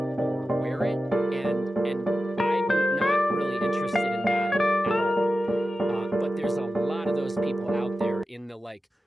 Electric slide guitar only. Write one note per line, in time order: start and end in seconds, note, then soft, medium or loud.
2.40 2.70 A#4 medium
2.70 3.01 C5 medium
3.01 3.97 D5 medium
3.96 4.26 F5 medium
4.27 4.51 F5 medium
4.52 4.58 C#5 medium
4.60 4.90 D5 medium
4.91 6.10 A#4 medium